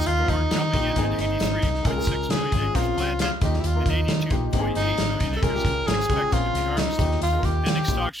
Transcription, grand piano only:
0.00 0.11 A#3 medium
0.00 0.11 D#4 medium
0.00 0.11 F4 medium
0.00 0.12 G4 medium
0.18 0.51 A#3 medium
0.18 0.51 D#4 medium
0.18 0.52 F4 medium
0.18 0.52 A#4 medium
0.73 0.95 A#3 medium
0.73 0.95 D#4 medium
0.73 0.96 F4 medium
0.73 0.96 G4 medium
0.96 1.67 A#3 medium
0.96 1.02 B3 medium
0.96 1.68 D#4 medium
0.96 1.68 G#4 loud
1.02 1.71 C4 medium
1.85 1.92 G#3 medium
1.85 1.92 C#4 medium
1.85 1.92 F4 medium
1.85 1.92 G#4 medium
1.96 2.29 G#3 medium
1.96 2.30 C#4 medium
1.96 2.30 F4 medium
1.96 2.30 G#4 medium
2.52 2.74 G#3 medium
2.52 2.73 C#4 medium
2.52 2.73 F4 medium
2.52 2.75 G#4 medium
2.73 3.27 C4 medium
2.73 3.28 C#4 medium
2.73 3.28 F4 medium
2.73 3.28 A#4 medium
3.41 3.68 A#3 medium
3.41 3.68 D#4 medium
3.41 3.68 F4 medium
3.41 3.69 G4 medium
3.75 4.08 A#3 medium
3.75 4.08 D#4 medium
3.75 4.09 F4 medium
3.75 4.09 A#4 medium
4.30 4.51 A#3 medium
4.30 4.52 D#4 medium
4.30 4.53 F4 medium
4.30 4.52 G4 medium
4.52 5.24 A#3 loud
4.52 5.24 C4 medium
4.52 5.25 D#4 medium
4.52 4.59 G4 medium
4.59 5.28 G#4 loud
5.42 5.49 G#3 medium
5.42 5.49 C#4 medium
5.42 5.49 F4 medium
5.42 5.49 G#4 medium
5.53 5.87 G#3 medium
5.53 5.87 C#4 medium
5.53 5.87 F4 medium
5.53 5.87 G4 medium
6.09 6.31 G#3 medium
6.09 6.30 C#4 medium
6.09 6.30 F4 medium
6.09 6.32 G4 medium
6.31 6.85 C4 medium
6.31 6.85 C#4 medium
6.31 6.85 F4 medium
6.31 6.85 A#4 medium
6.98 7.25 A#3 medium
6.98 7.25 D#4 medium
6.98 7.25 F4 medium
6.98 7.26 G4 medium
7.32 7.66 A#3 medium
7.32 7.66 D#4 medium
7.32 7.66 F4 medium
7.32 7.38 G#4 medium
7.38 7.69 A#4 medium
7.87 8.08 A#3 medium
7.87 8.09 D#4 medium
7.87 8.09 F4 medium
7.87 8.09 G4 medium

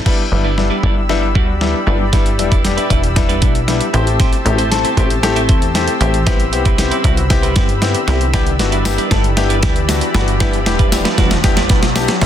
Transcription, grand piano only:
0.06 0.21 G3 loud
0.06 0.22 B3 loud
0.06 0.22 D4 loud
0.06 0.22 E4 loud
0.32 0.47 G3 medium
0.32 0.47 B3 medium
0.32 0.47 D4 medium
0.32 0.48 E4 loud
0.58 0.73 G3 medium
0.58 0.73 B3 medium
0.58 0.73 D4 medium
0.58 0.73 E4 medium
0.83 0.99 G3 medium
0.83 0.99 B3 medium
0.83 0.99 D4 medium
0.83 0.99 E4 medium
1.09 1.25 G3 loud
1.09 1.25 B3 loud
1.09 1.25 D4 loud
1.09 1.25 E4 loud
1.35 1.51 G3 medium
1.35 1.51 B3 medium
1.35 1.51 D4 medium
1.35 1.51 F#4 medium
1.61 1.77 G3 medium
1.61 1.77 B3 medium
1.61 1.77 D4 medium
1.61 1.77 E4 loud
1.87 2.02 G3 medium
1.87 2.03 B3 medium
1.87 2.03 D4 medium
1.87 2.03 E4 medium
2.13 2.28 G3 loud
2.13 2.28 B3 loud
2.13 2.29 D4 loud
2.13 2.29 E4 loud
2.39 2.54 G3 medium
2.39 2.54 B3 medium
2.39 2.54 D4 medium
2.39 2.54 E4 loud
2.64 2.80 G3 medium
2.64 2.80 B3 medium
2.64 2.80 D4 medium
2.64 2.80 G4 medium
2.90 3.06 G3 medium
2.90 3.06 B3 medium
2.90 3.06 D4 medium
2.90 3.06 E4 loud
3.16 3.32 G3 loud
3.16 3.32 B3 loud
3.16 3.32 D4 loud
3.16 3.32 E4 loud
3.42 3.58 G3 medium
3.42 3.58 B3 medium
3.42 3.58 D4 medium
3.42 3.58 E4 medium
3.68 3.83 G3 medium
3.68 3.83 B3 medium
3.68 3.84 D4 medium
3.68 3.84 E4 loud
3.93 4.35 A3 medium
3.93 4.35 C4 medium
3.93 4.35 E4 medium
3.93 4.35 G4 loud
4.45 4.61 A3 medium
4.45 4.61 C4 medium
4.45 4.61 E4 medium
4.45 4.61 G4 loud
4.71 4.87 A3 medium
4.71 4.87 C4 medium
4.71 4.87 E4 medium
4.71 4.87 A4 loud
4.97 5.13 A3 medium
4.97 5.13 C4 medium
4.97 5.13 E4 medium
4.97 5.13 G4 medium
5.23 5.39 A3 loud
5.23 5.39 C4 loud
5.23 5.39 E4 loud
5.23 5.39 G4 loud
5.49 5.65 A3 medium
5.49 5.65 C4 medium
5.49 5.65 E4 medium
5.49 5.65 A4 medium
5.75 5.90 A3 medium
5.75 5.90 C4 medium
5.75 5.91 E4 medium
5.75 5.91 G4 loud
6.01 6.16 A3 medium
6.01 6.16 C4 medium
6.01 6.16 E4 medium
6.01 6.17 G4 loud
6.26 6.42 B3 loud
6.26 6.42 C4 loud
6.26 6.42 E4 loud
6.26 6.42 G4 loud
6.52 6.68 B3 medium
6.52 6.68 C4 medium
6.52 6.68 E4 medium
6.52 6.68 G4 loud
6.78 6.94 B3 medium
6.78 6.94 C4 medium
6.78 6.94 E4 medium
6.78 6.94 G4 loud
7.04 7.20 B3 medium
7.04 7.20 C4 medium
7.04 7.20 E4 medium
7.04 7.20 F#4 loud
7.30 7.46 B3 loud
7.30 7.46 C4 loud
7.30 7.46 E4 loud
7.30 7.46 G4 loud
7.56 7.71 B3 medium
7.56 7.72 C4 medium
7.56 7.72 E4 medium
7.56 7.72 G4 medium
7.82 7.97 B3 medium
7.82 7.97 C4 medium
7.82 7.97 E4 medium
7.82 7.98 G4 medium
8.08 8.23 B3 medium
8.08 8.23 C4 medium
8.08 8.23 E4 medium
8.08 8.23 G4 loud
8.33 8.49 B3 loud
8.33 8.49 D4 loud
8.33 8.49 E4 loud
8.33 8.49 G4 loud
8.59 8.75 B3 medium
8.59 8.75 D4 medium
8.59 8.75 E4 medium
8.59 8.75 F#4 loud
8.85 9.01 B3 medium
8.85 9.01 D4 medium
8.85 9.01 E4 medium
8.85 9.01 G4 medium
9.11 9.27 B3 medium
9.11 9.27 D4 medium
9.11 9.27 E4 medium
9.11 9.27 A4 loud
9.37 9.52 B3 loud
9.37 9.53 D4 loud
9.37 9.53 E4 loud
9.37 9.53 G4 loud
9.63 9.78 B3 medium
9.63 9.78 D4 medium
9.63 9.78 E4 medium
9.63 9.79 G4 loud
9.88 10.04 B3 medium
9.88 10.04 D4 medium
9.88 10.04 E4 medium
9.88 10.04 F#4 medium
10.14 10.30 B3 medium
10.14 10.30 D4 medium
10.14 10.30 E4 medium
10.14 10.30 F#4 loud
10.40 10.56 B3 loud
10.40 10.56 D4 loud
10.40 10.56 E4 loud
10.40 10.56 G4 loud
10.66 10.82 B3 medium
10.66 10.82 D4 medium
10.66 10.82 E4 medium
10.66 10.82 G4 loud
10.92 11.08 B3 medium
10.92 11.08 D4 medium
10.92 11.08 E4 medium
10.92 11.08 G4 loud
11.18 11.34 B3 medium
11.18 11.34 D4 medium
11.18 11.34 E4 medium
11.18 11.34 F#4 loud
11.44 11.59 B3 loud
11.44 11.60 D4 loud
11.44 11.60 E4 loud
11.44 11.60 G4 loud
11.70 11.85 B3 medium
11.70 11.85 D4 medium
11.70 11.85 E4 medium
11.70 11.86 G4 medium
11.95 12.11 B3 medium
11.95 12.11 D4 medium
11.95 12.11 E4 medium
11.95 12.11 G4 loud
11.95 12.20 A5 medium
12.21 12.25 A3 loud
12.21 12.25 C4 medium
12.21 12.25 E4 medium
12.21 12.25 G4 loud
12.21 12.25 G5 medium

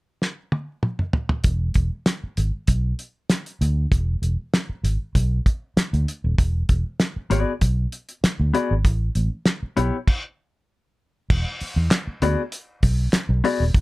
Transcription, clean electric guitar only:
7.30 7.51 B3 medium
7.30 7.51 F#4 medium
7.30 7.52 G#4 medium
7.30 7.52 D5 medium
8.54 8.73 B3 medium
8.54 8.73 F#4 medium
8.54 8.73 G#4 medium
8.54 8.73 D5 medium
9.77 9.96 B3 medium
9.77 9.96 E4 medium
9.77 9.96 G4 medium
9.77 9.96 C#5 medium
12.22 12.41 B3 medium
12.22 12.41 F#4 medium
12.22 12.41 G#4 loud
12.22 12.41 D5 loud
13.44 13.63 B3 medium
13.44 13.63 F#4 medium
13.44 13.63 G#4 medium
13.44 13.63 D5 loud

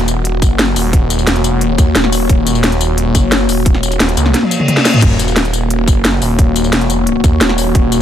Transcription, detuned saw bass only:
0.00 0.41 D#1 loud
0.42 0.75 F#1 loud
0.76 1.26 D#1 loud
1.27 1.77 E1 loud
1.78 1.94 D#2 loud
1.95 2.28 D#1 medium
2.29 3.13 D#1 loud
3.15 3.47 F#1 loud
3.49 3.99 D#1 loud
4.00 4.16 D#1 medium
4.17 4.34 C#2 loud
5.02 5.86 D#1 medium
5.88 6.20 F#1 loud
6.22 6.71 D#1 loud
6.73 7.22 E1 loud
7.24 7.40 D#2 loud
7.41 7.74 D#1 loud
7.75 8.01 D#1 loud

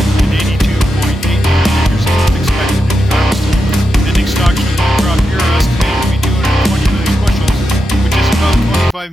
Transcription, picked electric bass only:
0.00 0.13 C1 medium
0.20 0.34 C1 medium
0.40 0.55 C1 medium
0.61 0.76 C1 medium
0.82 1.11 C1 medium
1.24 1.38 C1 medium
1.45 1.59 F1 medium
1.66 1.81 D#1 medium
1.86 2.01 G1 medium
2.08 2.22 F1 medium
2.28 2.43 F2 medium
2.49 2.63 C1 medium
2.69 2.84 C1 medium
2.90 3.05 C1 medium
3.11 3.26 C1 medium
3.32 3.47 C1 medium
3.53 3.68 C1 medium
3.74 3.88 C1 medium
3.94 4.09 C1 medium
4.15 4.45 C1 medium
4.56 4.71 C1 medium
4.78 4.93 C1 medium
4.99 5.14 C1 medium
5.19 5.34 D1 medium
5.41 5.56 D#1 medium
5.60 5.75 B1 medium
5.81 5.97 C1 medium
6.03 6.18 C1 medium
6.24 6.39 C1 medium
6.45 6.60 C1 medium
6.65 6.80 C1 medium
6.86 7.01 C1 medium
7.07 7.22 C1 loud
7.28 7.43 C1 medium
7.48 7.78 C1 medium
7.91 8.06 C1 medium
8.12 8.27 C1 medium
8.33 8.48 D#1 medium
8.53 8.68 A#1 medium
8.75 8.90 F1 medium

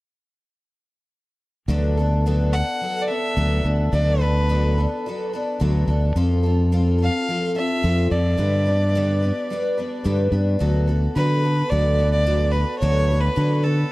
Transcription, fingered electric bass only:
1.68 2.61 D2 medium
3.37 3.60 D2 medium
3.65 3.88 D2 medium
3.93 4.85 D2 medium
5.61 5.84 D2 medium
5.88 6.11 D2 medium
6.16 7.08 F2 medium
7.84 8.06 F2 medium
8.11 8.34 F2 medium
8.38 9.30 G2 medium
10.05 10.28 G2 medium
10.32 10.55 G2 medium
10.61 11.07 D2 medium
11.16 11.62 D3 medium
11.72 12.63 D2 medium
12.82 13.28 D2 medium
13.37 13.83 D3 medium

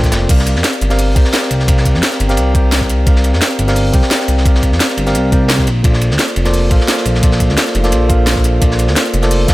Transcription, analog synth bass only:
0.00 0.13 A#1 loud
0.12 0.28 F1 medium
0.29 0.57 C2 loud
0.56 0.63 F2 medium
0.81 1.15 G1 medium
1.16 1.24 C2 loud
1.51 1.96 C2 medium
1.94 2.02 F2 medium
2.20 2.39 G1 loud
2.37 3.05 C2 medium
3.07 3.35 C2 loud
3.33 3.41 F2 medium
3.59 3.92 G1 medium
3.93 4.02 C2 medium
4.28 4.73 C2 medium
4.72 4.79 F2 medium
4.97 5.16 G1 medium
5.15 5.32 C2 medium
5.32 5.68 C2 medium
5.67 5.83 A#1 medium
5.84 6.12 A#1 loud
6.11 6.18 D2 medium
6.36 6.70 F1 loud
6.71 6.79 A#1 loud
7.06 7.51 A#1 medium
7.49 7.57 D2 medium
7.75 7.94 F1 loud
7.92 8.60 A#1 medium
8.62 8.89 A#1 loud
8.88 8.95 D2 medium
9.14 9.47 F1 loud
9.48 9.53 A#1 loud

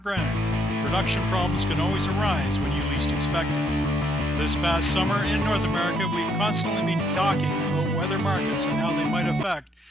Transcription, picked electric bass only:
0.17 0.31 A1 medium
0.35 0.49 A1 medium
0.51 0.65 A1 medium
0.70 0.84 A2 medium
0.87 1.01 A1 medium
1.05 1.19 A1 medium
1.23 1.37 A1 medium
1.41 1.54 G1 medium
1.57 1.71 G1 medium
1.75 1.89 G1 medium
1.93 2.06 G1 medium
2.10 2.24 G1 medium
2.27 2.41 E2 medium
2.45 2.59 G1 medium
2.62 2.76 C#2 medium
2.80 2.94 D2 medium
2.96 3.10 D2 medium
3.15 3.28 D2 medium
3.32 3.46 D2 medium
3.50 3.63 D3 medium
3.68 3.81 D2 medium
3.85 3.99 D2 medium
4.02 4.16 D2 medium
4.19 4.33 D2 medium
4.37 4.51 D2 medium
4.54 4.68 D2 medium
4.71 4.85 D2 medium
4.89 5.03 D2 medium
5.07 5.21 B2 medium
5.25 5.39 D2 medium
5.41 5.69 G#1 medium

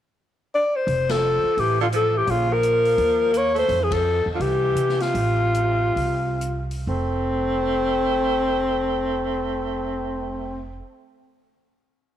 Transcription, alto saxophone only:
0.55 0.77 D5 medium
0.76 1.12 C5 loud
1.11 1.61 A4 medium
1.60 1.81 G4 medium
1.82 1.88 F4 medium
1.96 2.19 A4 medium
2.18 2.32 G4 medium
2.30 2.54 F4 medium
2.53 3.39 A#4 medium
3.37 3.57 C#5 medium
3.59 3.85 C5 medium
3.84 3.94 G#4 medium
3.93 4.27 A4 medium
4.35 4.43 F4 medium
4.41 5.03 G4 medium
5.02 6.71 F4 medium
6.88 10.80 C4 medium

